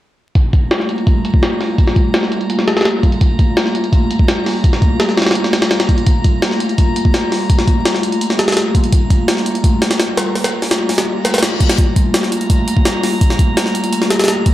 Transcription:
0.35 G3 A3 A#3 F4 A#5, kick, closed hi-hat
0.53 kick, closed hi-hat
0.71 snare, closed hi-hat
0.80 snare
0.89 closed hi-hat
0.98 closed hi-hat
1.07 kick, closed hi-hat
1.25 closed hi-hat
1.34 kick
1.43 snare, closed hi-hat
1.61 snare, open hi-hat
1.78 G3 A3 A#3 F4, kick, closed hi-hat
1.87 snare
1.96 kick, closed hi-hat
2.14 snare, closed hi-hat
2.23 snare
2.32 closed hi-hat
2.41 closed hi-hat
2.50 closed hi-hat
2.59 snare
2.68 snare, closed hi-hat
2.77 snare, closed hi-hat
2.81 snare, closed hi-hat
2.85 snare, closed hi-hat
3.03 kick, closed hi-hat
3.12 closed hi-hat
3.21 G3 A3 A#3 F4, kick, closed hi-hat
3.39 kick, closed hi-hat
3.57 snare, closed hi-hat
3.66 snare
3.75 closed hi-hat
3.84 closed hi-hat
3.93 kick, closed hi-hat
4.11 closed hi-hat
4.19 kick
4.28 snare, closed hi-hat
4.46 snare, open hi-hat
4.64 G3 A3 A#3 F4, kick, closed hi-hat
4.73 snare
4.82 kick, closed hi-hat
5.00 snare, closed hi-hat
5.09 snare
5.17 snare, closed hi-hat
5.22 snare, closed hi-hat
5.26 snare, closed hi-hat
5.31 snare, closed hi-hat
5.35 closed hi-hat
5.44 snare
5.53 snare, closed hi-hat
5.62 snare, closed hi-hat
5.71 snare, closed hi-hat
5.80 snare, closed hi-hat
5.89 kick, closed hi-hat
5.98 closed hi-hat
6.07 G3 A3 A#3 F4, kick, closed hi-hat
6.24 kick, closed hi-hat
6.42 snare, closed hi-hat
6.51 snare
6.60 closed hi-hat
6.69 closed hi-hat
6.78 kick, closed hi-hat
6.96 closed hi-hat
7.05 kick
7.14 snare, closed hi-hat
7.32 snare, open hi-hat
7.49 G3 A3 A#3 F4, kick, closed hi-hat
7.59 snare
7.68 kick, closed hi-hat
7.85 snare, closed hi-hat
7.95 snare
8.03 closed hi-hat
8.12 closed hi-hat
8.21 closed hi-hat
8.30 snare
8.39 snare, closed hi-hat
8.48 snare, closed hi-hat
8.52 snare, closed hi-hat
8.57 snare, closed hi-hat
8.75 kick, closed hi-hat
8.84 closed hi-hat
8.92 G3 A3 A#3 F4, kick, closed hi-hat
9.10 kick, closed hi-hat
9.28 snare, closed hi-hat
9.37 snare
9.46 closed hi-hat
9.55 closed hi-hat
9.64 kick, closed hi-hat
9.82 snare, closed hi-hat
9.91 snare, closed hi-hat
10.00 snare, closed hi-hat
10.17 snare, closed hi-hat
10.35 G3 A3 A#3 F4, snare, open hi-hat
10.44 snare, closed hi-hat
10.62 snare, open hi-hat
10.71 snare, closed hi-hat
10.89 snare, open hi-hat
10.98 snare, closed hi-hat
11.07 reverse cymbal
11.25 snare, closed hi-hat
11.34 snare, closed hi-hat
11.38 snare, closed hi-hat
11.43 snare, closed hi-hat
11.60 kick, closed hi-hat
11.70 snare, closed hi-hat
11.78 G3 A3 A#3 F4 A#5, kick, closed hi-hat
11.96 kick, closed hi-hat
12.14 snare, closed hi-hat
12.23 snare
12.32 closed hi-hat
12.41 closed hi-hat
12.50 kick, closed hi-hat
12.68 closed hi-hat
12.77 kick
12.85 snare, closed hi-hat
13.03 snare, open hi-hat
13.21 G3 A3 A#3 F4, kick, closed hi-hat
13.30 snare
13.39 kick, closed hi-hat
13.57 snare, closed hi-hat
13.66 snare
13.75 closed hi-hat
13.84 closed hi-hat
13.93 closed hi-hat
14.02 snare
14.10 snare, closed hi-hat
14.19 snare, closed hi-hat
14.24 snare, closed hi-hat
14.28 snare, closed hi-hat
14.46 kick, closed hi-hat

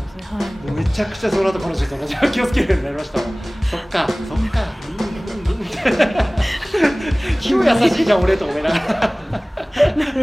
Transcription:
0.21 closed hi-hat, tambourine
0.40 snare, clap, tambourine
0.68 mid tom, tambourine
0.77 floor tom
0.86 kick, tambourine, crash
1.14 clap, closed hi-hat, tambourine
1.32 snare, clap, closed hi-hat, tambourine
1.60 snare, closed hi-hat, tambourine
1.78 kick, closed hi-hat, tambourine
2.06 closed hi-hat, tambourine
2.24 snare, clap, closed hi-hat, tambourine
2.52 kick, snare, closed hi-hat, tambourine
2.70 kick, closed hi-hat, tambourine
2.98 clap, closed hi-hat, tambourine
3.16 snare, clap, closed hi-hat, tambourine
3.44 snare, closed hi-hat, tambourine
3.62 kick, closed hi-hat, tambourine
3.90 closed hi-hat, tambourine
4.08 snare, clap, closed hi-hat, tambourine
4.36 kick, snare, closed hi-hat, tambourine
4.54 kick, closed hi-hat, tambourine
4.82 clap, closed hi-hat, tambourine
4.99 snare, clap, closed hi-hat, tambourine
5.27 snare, closed hi-hat, tambourine
5.45 kick, closed hi-hat, tambourine
5.74 closed hi-hat, tambourine
5.91 snare, clap, closed hi-hat, tambourine
6.19 kick, snare, closed hi-hat, tambourine
6.37 kick, closed hi-hat, tambourine
6.65 clap, closed hi-hat, tambourine
6.83 snare, clap, closed hi-hat, tambourine
7.11 kick, snare, closed hi-hat, tambourine
7.29 kick, snare, tambourine
7.45 snare
7.59 snare, tambourine
7.76 clap, mid tom, tambourine
7.91 snare
8.04 snare, tambourine
8.22 kick, crash
8.51 closed hi-hat
8.68 snare, closed hi-hat

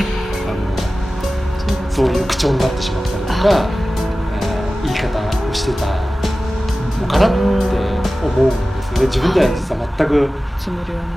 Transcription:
Already playing: F#1 F#3 A4
0.32 C#4, closed hi-hat
0.55 A1
0.77 F#3, snare, closed hi-hat
1.23 C#2 C#5, closed hi-hat
1.68 C#4, kick, closed hi-hat
2.14 G#1 C#5, closed hi-hat
2.59 F#3 B4, snare, closed hi-hat
3.05 G#1, kick, closed hi-hat
3.28 closed hi-hat
3.50 A1 A3 A4, kick, closed hi-hat
3.97 E4 A4, closed hi-hat
4.18 G#1
4.41 A3 G#4, snare, closed hi-hat
4.87 E1 F#4, closed hi-hat
5.32 E4 G#4, kick, closed hi-hat
5.78 C#2, closed hi-hat
5.99 F#4
6.23 A3 A4, snare, closed hi-hat
6.69 A1, kick, closed hi-hat
6.91 closed hi-hat
7.13 B1 B3 B4, kick, closed hi-hat
7.60 F#4, closed hi-hat
7.82 D2
8.04 A4 D5, snare, closed hi-hat
8.50 F#1, closed hi-hat
8.96 B3 D5, kick, closed hi-hat
9.42 D1 B4, closed hi-hat

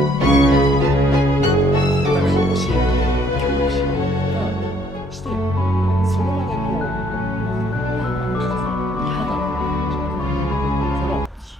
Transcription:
Already playing: D3 F#3 B3 D4 F#4 B4 D5 B5
0.02 F#4
0.21 C#2 C#3 F4 G#4 B4 C#6
0.43 C#4
0.51 F4 B4 B5
0.63 G#3
0.82 C#2 C#3 F4 B4 A5
1.03 G#4
1.12 F4 B4 G#5
1.24 B4
1.42 F#1 F#2 F#4 A4 F#6
1.65 C#3
1.73 F#4 A4 E6
1.85 A3
2.05 F#1 F#2 F#4 A4 D6
2.22 B5
2.27 A4
2.36 F#4 A4 C#6
2.48 C#5
2.68 B1 B2 F#4 A4 B4 B5
2.90 A3
3.01 A5
3.12 F#4 D5
3.30 C#2 C#3 F4 B4 G#5
3.54 B3
3.64 F5
3.75 F4 C#5
3.90 G#5
3.96 F#1 F#2 F#4 A4 C#5 F#5
4.18 C#3
4.41 A3
4.62 F#4 A4
4.84 A4
4.95 G#4
5.06 C#5
5.26 F#1 F#2 A3 A4 C#6
5.48 C#3
5.57 F#3 C#4 F#4 B5
5.69 A3
5.88 A3 F#4 A4 A5
6.10 A4
6.20 F#3 C#4 F#4 G#5
6.31 C#5
6.49 A1 A2 A3 C#4 A4 A5
6.65 G#5
6.72 A3
6.81 F#3 A3 F#4 F#6
6.93 F#3
7.11 A3 C#4 F#4 F#6
7.16 A4
7.34 C#5
7.45 F#3 A3 F#4
7.55 F#4
7.73 B1 B2 D3 D4 D5 F#6
7.96 B3
8.04 F#3 B3 B4 E6
8.16 F#3
8.35 D3 D4 F#4 D5 D6
8.51 B5
8.57 D5
8.66 F#3 B3 B4 C#6
8.78 F#4
8.97 D2 D3 B3 F#4 D5 D6
9.20 D4
9.28 F#3 D4 B4 B5
9.40 F#3
9.58 B3 F#4 D5 B5
9.81 B4
9.91 F#3 D4 B4
10.01 F#4
10.20 C#2 C#3 F3 F4 C#5 C#6
10.42 C#4
10.51 G#3 G#4 B4 B5
10.62 G#3
10.81 F3 F4 C#5 A5
11.02 G#4
11.12 G#3 G#4 B4 G#5

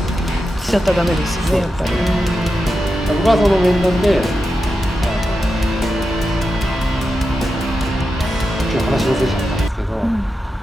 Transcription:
Already playing: E3 B3 F#4 G4
0.08 E1 E2, kick, crash
0.18 E1 E2, kick
0.28 E1 E2, kick, crash
0.48 crash
0.68 snare, crash
0.88 D2 D3, kick, crash
1.07 B1 B2, kick, crash
1.17 A1 A2, kick
1.28 crash
1.47 kick, crash
1.85 A1 A2 E3 A3 E4 C5 E5, kick, ride
1.89 A3
2.07 A1, kick, ride
2.26 A1 C5, kick, ride
2.46 A1, kick, ride
2.65 G1 G2 D3 G3 D4 A4 D5, snare, ride
2.85 G2, ride
3.04 G1, ride
3.25 D2 E5, kick, ride
3.45 E1 E2 B2 E3 B3 F#4 G4, kick, ride
3.64 E1, ride
3.84 E1, ride
4.04 E1, kick, ride
4.23 D2, snare, ride
4.44 E1 E2 B2 E3, ride
4.63 G1 E2 B2 E3, kick, ride
4.83 kick, ride
5.02 A1 A2 E3 A3 E4 A4 C5 E5, kick, ride
5.23 A1, kick, ride
5.41 A1 C5, kick, ride
5.62 A1, kick, ride
5.82 A1 D5, snare, ride
6.02 A2 E3 A3, ride
6.21 A1 A2 E3 A3, ride
6.41 A1 E5, kick, ride
6.61 C2 C3 G3 C4 G4 D5 E5, kick, ride
6.81 C2, ride
7.01 C2, ride
7.21 C2, kick, ride
7.41 A1, snare, ride
7.60 C2 C3 G3 C4, ride
7.81 C2 C3 G3 C4, kick, snare
8.01 floor tom
8.20 A1 A2 E3 A3 E4 C5 E5, kick, crash
8.40 A1, kick, ride
8.59 A1 C5, kick, ride
8.80 A1, kick, ride
8.99 G1 G2 D3 G3 D4 A4 D5, snare, ride
9.19 G2, ride
9.39 G1, ride
9.47 C5
9.59 G1 E5, kick, ride

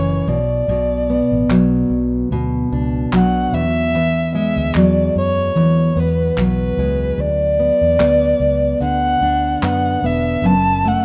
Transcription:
Already playing: F#1 F#2 E3 A3 C#4 C#5
0.27 B1 B2 D5
0.68 B1 B2
1.10 B3
1.31 A1
1.49 B1 F#3, clap
1.90 B1
2.31 D2 B2
2.72 C#2 D4
3.12 B1 F#3 F#5, clap
3.53 E2 E5
3.95 E2
4.35 G#3 E5
4.56 D2
4.74 E2 F#3 D5, clap
5.16 F#2 C#5
5.56 E2 E3
5.96 E2 B3 B4
6.37 B1 F#3 B4, clap
6.77 C#2 G#3
7.18 D2 D5
7.59 B3
7.81 E2
7.99 D2 B3, clap
8.40 C#2
8.80 D2 D3 F#5
9.21 D2 D4
9.62 F#2 B3 F#5, clap
10.02 E1 B3 E5
10.42 F#1 F#2
10.46 A5
10.85 A3 F#5

